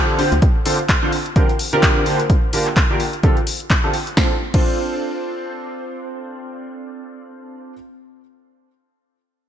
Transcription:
0.00 0.16 D3 loud
0.00 0.16 C4 medium
0.00 0.16 D4 medium
0.00 0.16 F4 medium
0.00 0.16 G4 medium
0.00 0.16 A4 loud
0.19 0.30 D3 medium
0.19 0.30 C4 medium
0.19 0.30 D4 medium
0.19 0.30 F4 medium
0.19 0.30 G4 medium
0.19 0.30 C5 medium
0.19 open hi-hat medium
0.32 0.41 D2 loud
0.32 closed hi-hat medium
0.42 kick loud
0.42 closed hi-hat medium
0.66 0.77 D3 medium
0.66 0.77 C4 medium
0.66 0.77 D4 medium
0.66 0.77 F4 medium
0.66 0.77 A4 medium
0.66 0.77 C5 medium
0.66 open hi-hat loud
0.79 closed hi-hat soft
0.89 kick loud
0.89 clap loud
0.89 closed hi-hat medium
1.02 1.11 D3 medium
1.02 1.11 C4 medium
1.02 1.11 D4 medium
1.02 1.11 F4 medium
1.02 1.11 A4 medium
1.02 1.11 C5 medium
1.12 open hi-hat medium
1.26 closed hi-hat soft
1.36 1.47 D3 medium
1.36 1.47 C4 medium
1.36 1.47 D4 medium
1.36 1.47 F4 medium
1.36 1.47 G4 medium
1.36 1.47 A#4 medium
1.36 kick loud
1.36 closed hi-hat medium
1.49 closed hi-hat soft
1.59 open hi-hat loud
1.73 2.04 D3 loud
1.73 2.04 C4 medium
1.73 2.04 D4 medium
1.73 2.04 F4 medium
1.73 2.04 G4 medium
1.73 2.04 A#4 loud
1.73 closed hi-hat soft
1.83 kick loud
1.83 clap loud
1.83 closed hi-hat medium
2.06 2.18 D3 medium
2.06 2.18 A#3 medium
2.06 2.18 D4 medium
2.06 2.18 F4 medium
2.06 2.18 G4 medium
2.06 2.18 C5 medium
2.06 open hi-hat medium
2.20 closed hi-hat medium
2.30 kick loud
2.30 closed hi-hat medium
2.53 2.64 D3 medium
2.53 2.64 A#3 medium
2.53 2.64 D4 medium
2.53 2.64 F4 medium
2.53 2.64 G4 medium
2.53 2.64 A#4 medium
2.53 open hi-hat loud
2.67 clap soft
2.76 kick loud
2.76 clap loud
2.76 closed hi-hat medium
2.90 2.99 D3 medium
2.90 2.99 A#3 medium
2.90 2.99 D4 medium
2.90 2.99 F4 medium
2.90 2.98 G4 medium
2.90 2.99 A#4 medium
3.00 open hi-hat medium
3.13 closed hi-hat soft
3.23 3.35 D3 medium
3.23 3.35 C4 medium
3.23 3.35 D4 medium
3.23 3.35 F4 medium
3.23 3.35 G4 medium
3.23 3.35 A4 medium
3.23 kick loud
3.23 closed hi-hat medium
3.37 closed hi-hat soft
3.47 open hi-hat loud
3.60 closed hi-hat soft
3.70 kick loud
3.70 clap loud
3.70 closed hi-hat medium
3.84 3.92 D3 medium
3.84 3.92 C4 medium
3.84 3.92 D4 medium
3.84 3.92 F4 medium
3.84 3.92 G4 medium
3.84 3.92 A4 medium
3.94 open hi-hat medium
4.07 closed hi-hat medium
4.17 4.32 C4 medium
4.17 4.32 D4 medium
4.17 4.32 F4 medium
4.17 4.32 A4 medium
4.17 4.32 C5 medium
4.17 kick loud
4.17 snare medium
4.54 7.73 C4 medium
4.54 7.73 D4 medium
4.54 7.73 F4 medium
4.54 7.73 A4 medium
4.54 7.73 C5 medium
4.54 kick loud
4.54 crash medium

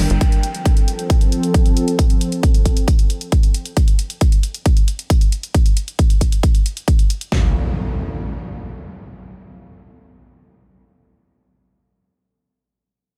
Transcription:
0.00 0.18 G3 medium
0.00 0.18 D4 medium
0.00 0.18 A#4 medium
0.00 3.73 G5 medium
0.10 0.18 G1 medium
0.10 closed hi-hat soft
0.21 3.73 F3 medium
0.21 3.73 C4 medium
0.21 3.73 A4 medium
0.21 kick loud
0.21 closed hi-hat medium
0.32 closed hi-hat soft
0.43 closed hi-hat medium
0.55 closed hi-hat soft
0.65 kick loud
0.65 closed hi-hat medium
0.77 closed hi-hat soft
0.88 closed hi-hat medium
0.99 closed hi-hat soft
1.10 kick loud
1.10 closed hi-hat medium
1.21 closed hi-hat soft
1.32 closed hi-hat medium
1.43 closed hi-hat soft
1.54 kick loud
1.54 closed hi-hat medium
1.66 closed hi-hat soft
1.77 closed hi-hat medium
1.88 closed hi-hat soft
1.99 kick loud
1.99 closed hi-hat medium
2.10 closed hi-hat soft
2.21 closed hi-hat medium
2.32 closed hi-hat soft
2.43 kick loud
2.43 closed hi-hat medium
2.54 closed hi-hat soft
2.65 kick medium
2.65 closed hi-hat medium
2.77 closed hi-hat medium
2.88 kick loud
2.88 closed hi-hat medium
2.99 closed hi-hat soft
3.10 closed hi-hat medium
3.21 closed hi-hat soft
3.32 kick loud
3.32 closed hi-hat medium
3.43 closed hi-hat soft
3.54 closed hi-hat medium
3.65 closed hi-hat soft
3.77 kick loud
3.77 closed hi-hat medium
3.88 closed hi-hat medium
3.99 closed hi-hat medium
4.10 closed hi-hat medium
4.21 kick loud
4.21 closed hi-hat medium
4.32 closed hi-hat medium
4.43 closed hi-hat medium
4.54 closed hi-hat soft
4.66 kick loud
4.66 closed hi-hat medium
4.77 closed hi-hat soft
4.88 closed hi-hat medium
4.99 closed hi-hat medium
5.10 kick loud
5.10 closed hi-hat medium
5.21 closed hi-hat medium
5.32 closed hi-hat medium
5.43 closed hi-hat medium
5.54 kick loud
5.54 closed hi-hat medium
5.66 closed hi-hat medium
5.77 closed hi-hat medium
5.88 closed hi-hat medium
5.99 kick loud
5.99 closed hi-hat medium
6.10 closed hi-hat medium
6.21 kick medium
6.21 closed hi-hat medium
6.32 closed hi-hat medium
6.43 kick loud
6.43 closed hi-hat medium
6.55 closed hi-hat medium
6.66 closed hi-hat medium
6.77 closed hi-hat medium
6.88 kick loud
6.88 closed hi-hat medium
6.99 closed hi-hat medium
7.10 closed hi-hat medium
7.21 closed hi-hat medium
7.32 kick loud
7.32 snare medium
7.32 impact medium

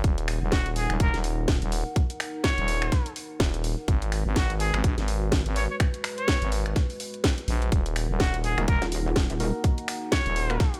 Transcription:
0.04 0.40 D#1 loud
0.04 3.84 D#4 medium
0.04 3.84 A#4 medium
0.04 3.84 F#5 medium
0.04 kick loud
0.04 closed hi-hat medium
0.18 closed hi-hat medium
0.28 finger snap medium
0.28 open hi-hat loud
0.42 0.88 D#1 loud
0.52 0.70 F#4 medium
0.52 kick loud
0.52 snare loud
0.52 closed hi-hat medium
0.66 closed hi-hat medium
0.76 0.94 G#4 medium
0.76 open hi-hat loud
0.90 0.98 D#1 loud
0.90 finger snap medium
0.90 closed hi-hat soft
1.00 1.12 E1 loud
1.00 1.18 A#4 loud
1.00 kick loud
1.00 closed hi-hat medium
1.14 1.60 D#1 loud
1.14 snare soft
1.14 closed hi-hat soft
1.24 open hi-hat loud
1.48 kick loud
1.48 snare loud
1.48 closed hi-hat medium
1.62 1.84 D#1 loud
1.62 closed hi-hat medium
1.72 open hi-hat loud
1.96 kick loud
1.96 closed hi-hat medium
2.10 closed hi-hat medium
2.20 finger snap medium
2.20 open hi-hat loud
2.44 3.12 C#5 loud
2.44 kick loud
2.44 snare loud
2.44 closed hi-hat medium
2.58 2.90 D#1 loud
2.58 closed hi-hat medium
2.68 open hi-hat loud
2.82 finger snap medium
2.82 closed hi-hat soft
2.92 kick loud
2.92 snare soft
2.92 closed hi-hat medium
3.06 closed hi-hat medium
3.16 open hi-hat loud
3.40 3.76 D#1 loud
3.40 kick loud
3.40 snare loud
3.40 closed hi-hat medium
3.54 closed hi-hat medium
3.64 open hi-hat loud
3.88 4.24 G#1 loud
3.88 7.68 G#3 medium
3.88 7.68 F#4 medium
3.88 7.68 B4 medium
3.88 kick loud
3.88 closed hi-hat medium
4.02 closed hi-hat medium
4.12 finger snap medium
4.12 open hi-hat loud
4.26 4.72 G#1 loud
4.36 4.54 F#4 medium
4.36 kick loud
4.36 snare loud
4.36 closed hi-hat medium
4.50 closed hi-hat medium
4.60 4.78 G#4 loud
4.60 open hi-hat loud
4.74 4.82 G#1 medium
4.74 finger snap medium
4.74 closed hi-hat soft
4.84 4.96 A#1 loud
4.84 kick loud
4.84 closed hi-hat medium
4.98 5.44 G#1 medium
4.98 snare soft
4.98 closed hi-hat medium
5.08 open hi-hat loud
5.32 kick loud
5.32 snare loud
5.32 closed hi-hat medium
5.46 5.68 G#1 loud
5.46 closed hi-hat medium
5.56 5.65 C#5 medium
5.56 open hi-hat loud
5.70 5.76 C#5 medium
5.80 finger snap medium
5.80 kick loud
5.80 closed hi-hat medium
5.94 closed hi-hat medium
6.04 finger snap medium
6.04 open hi-hat loud
6.18 6.52 C#5 loud
6.18 closed hi-hat soft
6.28 kick loud
6.28 snare loud
6.28 closed hi-hat medium
6.42 6.74 G#1 loud
6.42 closed hi-hat medium
6.52 open hi-hat loud
6.66 finger snap medium
6.66 closed hi-hat soft
6.76 kick loud
6.76 snare soft
6.76 closed hi-hat medium
6.90 open hi-hat medium
7.00 open hi-hat loud
7.14 closed hi-hat soft
7.24 kick loud
7.24 snare loud
7.24 closed hi-hat medium
7.38 closed hi-hat medium
7.48 7.70 A#1 loud
7.48 open hi-hat loud
7.62 closed hi-hat soft
7.72 8.08 D#1 loud
7.72 10.80 D#4 medium
7.72 9.62 A#4 medium
7.72 10.80 F#5 loud
7.72 kick loud
7.72 closed hi-hat medium
7.86 closed hi-hat medium
7.96 finger snap medium
7.96 open hi-hat loud
8.10 8.56 D#1 loud
8.20 8.38 F#4 medium
8.20 kick loud
8.20 snare loud
8.20 closed hi-hat medium
8.34 closed hi-hat medium
8.44 8.62 G#4 loud
8.44 open hi-hat loud
8.58 8.66 D#1 loud
8.58 8.66 A#3 loud
8.58 8.66 D#4 medium
8.58 8.66 F#4 medium
8.58 8.66 A#4 loud
8.58 finger snap medium
8.58 closed hi-hat soft
8.68 8.80 E1 loud
8.68 8.86 A#4 loud
8.68 kick loud
8.68 closed hi-hat medium
8.82 9.28 D#1 loud
8.82 snare soft
8.82 closed hi-hat medium
8.92 open hi-hat loud
9.16 kick loud
9.16 snare loud
9.16 closed hi-hat medium
9.30 9.52 D#1 loud
9.30 closed hi-hat medium
9.40 10.47 A#3 medium
9.40 10.47 D#4 medium
9.40 10.47 F#4 medium
9.40 10.47 A#4 medium
9.40 open hi-hat loud
9.64 10.80 G#4 medium
9.64 kick loud
9.64 closed hi-hat medium
9.78 closed hi-hat medium
9.88 finger snap medium
9.88 open hi-hat loud
10.12 10.80 C#5 loud
10.12 kick loud
10.12 snare loud
10.12 closed hi-hat medium
10.26 10.58 D#1 loud
10.26 closed hi-hat medium
10.36 open hi-hat loud
10.50 10.58 A#3 medium
10.50 10.58 D#4 medium
10.50 10.58 F#4 medium
10.50 10.58 A#4 medium
10.50 finger snap medium
10.50 closed hi-hat soft
10.60 kick loud
10.60 snare soft
10.60 closed hi-hat medium
10.74 closed hi-hat medium

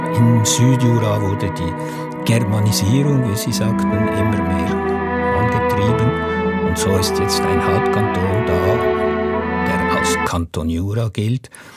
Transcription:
0.00 3.23 B2 soft
0.00 0.42 E3 soft
0.00 3.23 D#4 soft
0.00 3.01 B4 medium
0.40 2.17 D#3 soft
2.18 3.07 F#3 medium
3.05 3.47 A3 soft
3.46 8.20 E2 medium
3.46 3.89 G3 medium
3.46 3.90 G3 medium
3.46 4.69 E4 medium
3.87 4.29 A3 medium
3.87 4.31 A3 medium
4.27 4.71 G3 medium
4.27 4.69 B3 medium
4.68 5.89 G3 medium
4.68 5.88 B3 medium
4.68 5.07 G4 medium
5.08 5.89 B4 medium
5.87 6.26 E3 medium
5.87 6.30 A3 medium
5.87 7.05 A4 medium
6.27 6.66 F#3 medium
6.27 6.68 G3 medium
6.66 8.26 G3 medium
6.66 7.08 A3 medium
7.06 8.25 B3 medium
7.06 8.06 G4 medium
8.04 8.25 E4 medium
8.23 10.27 E2 medium
8.23 9.43 A3 medium
8.23 9.42 A3 medium
8.23 9.35 F#4 loud
9.34 9.41 B4 medium
9.40 9.80 F#3 medium
9.40 9.80 B3 medium
9.40 10.27 A4 loud
9.80 10.19 G3 medium
9.80 10.21 C4 medium
10.19 10.27 A3 medium
10.19 10.27 B3 medium

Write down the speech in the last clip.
In Südjura wurde die Germanisierung, wie Sie sagten, immer mehr angetrieben. Und so ist jetzt ein Halbkanton da, der als Kanton Jura gilt.